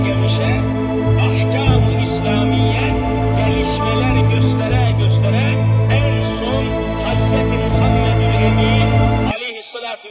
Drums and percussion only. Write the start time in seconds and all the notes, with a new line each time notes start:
0.46 taiko
1.07 taiko
1.67 taiko
2.88 taiko
3.49 taiko
4.09 taiko
4.70 taiko
5.91 taiko
6.51 taiko
7.12 taiko
7.73 taiko
8.94 taiko